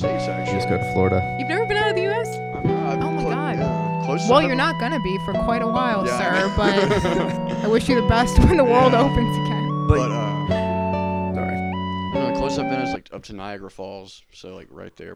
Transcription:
<<
  \new Staff \with { instrumentName = "Flute" } { \time 3/4 \key b \minor \tempo 4 = 70 fis''2 e''8 fis''8 | g''4 a''8 g''8 b''4 | cis'''4 b''8 ais''4 r8 | b''8 a''8 b''4 cis'''8 b''8 |
\key d \major a''4 fis''8 b''8 a''8 g''8 | }
  \new Staff \with { instrumentName = "Nylon-string guitar" } { \time 3/4 \key b \minor << { cis''8 b'4. a'4 | g'4 e''2 | e''8 d''4. cis''4 | b'4 fis''2 |
\key d \major e''8 d''4. cis''4 | } \\ { <b, fis d'>2. | <e g b>4 <e g b>2 | <e fis ais>2 <e fis ais>4 | <d fis b>4 <d fis b>2 |
<fis, fis a>2 <e g cis'>4 | } >> }
>>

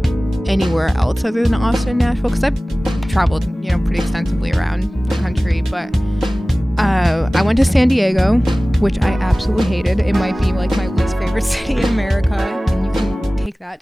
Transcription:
<<
  \new Staff \with { instrumentName = "Synth keys" } { \time 4/4 \key gis \phrygian \tempo 4 = 107 r1 | r1 | r1 | r1 |
<gis dis' fis' b'>4. r8 <gis dis' fis' gis'>4. <a e' fis' cis''>8~ | <a e' fis' cis''>4 r4 <a e' fis' cis''>4. r8 | }
  \new Staff \with { instrumentName = "Clean electric guitar" } { \time 4/4 \key gis \phrygian <gis, fis b dis'>8. <fis b dis'>16 <gis, fis b dis'>16 <fis b dis'>8 <fis b dis'>8 <fis b dis'>16 <gis, fis b dis'>8 <gis, fis b dis'>8 <fis, e a cis'>16 <e a cis'>16 | <fis, e a cis'>16 <e a cis'>8 <e a cis'>16 <fis, e a cis'>16 <e a cis'>8 <e a cis'>8 <e a cis'>16 <fis, e a cis'>8 <fis, e a cis'>8 <fis, e a cis'>16 <e a cis'>16 | <gis, fis gis dis'>16 <fis gis dis'>8 <fis gis dis'>16 <gis, fis gis dis'>16 <fis gis dis'>8 <fis gis dis'>8 <fis gis dis'>16 <gis, fis gis dis'>8 <gis, fis gis dis'>8 <b, e a cis'>16 <e a cis'>16 | <b, e a cis'>16 <e a cis'>8 <e a cis'>16 <b, e a cis'>16 <e a cis'>8 <e a cis'>8 <e a cis'>16 <b, e a cis'>8 <b, e a cis'>8 <b, e a cis'>16 <e a cis'>16 |
<gis, fis b dis'>16 <fis b dis'>8 <fis b dis'>16 <gis, fis b dis'>16 <fis b dis'>8 <fis b dis'>8 <fis b dis'>16 <gis, fis b dis'>8 <gis, fis b dis'>8 <fis cis' e' a'>16 <cis' e' a'>16 | <fis cis' e' a'>16 <cis' e' a'>8 <cis' e' a'>16 <fis cis' e' a'>16 <cis' e' a'>8 <cis' e' a'>8 <cis' e' a'>16 <fis cis' e' a'>8 <fis cis' e' a'>8 <fis cis' e' a'>16 <cis' e' a'>16 | }
  \new Staff \with { instrumentName = "Analog synth bass" } { \clef bass \time 4/4 \key gis \phrygian gis,,8. b,,16 cis,8 b,,8. r16 gis,,4 fis,,8~ | fis,,8. e,,16 gis,,8 a,,8. r16 fis,,4 g,,8 | gis,,8. b,,16 cis,8 b,,8. r16 gis,,4 b,,8~ | b,,8. b,,16 dis,8 e,8. r16 b,,4 g,,8 |
gis,,8. b,,16 cis,8 b,,8. r16 gis,,4 fis,,8~ | fis,,8. e,,16 gis,,8 a,,8. r16 fis,,4 g,,8 | }
  \new DrumStaff \with { instrumentName = "Drums" } \drummode { \time 4/4 <hh bd>8 hh8 <hh sn>8 <hh bd>16 bd16 hh8 <hh bd>8 <hh sn>8 <hh bd>8 | hh8 hh16 hh16 <hh sn>8 <hh bd>16 bd16 hh8 <hh bd>8 <hh sn>8 hh8 | <hh bd>8 hh8 <hh sn>8 <hh bd>16 bd16 hh8 <hh bd>8 <hh sn>8 <hh bd>8 | hh8 <hh bd sn>8 <hh sn>8 <hh bd>16 bd16 hh8 <hh bd>8 <hh sn>8 <hh bd>8 |
<hh bd>8 <hh sn>16 hh16 <hh sn>8 <hh bd>16 bd16 hh8 <hh bd>8 <hh sn>8 <hh bd>8 | hh8 hh8 <hh sn>8 <hh bd>16 bd16 hh8 <hh bd>8 <hh sn>8 hh8 | }
>>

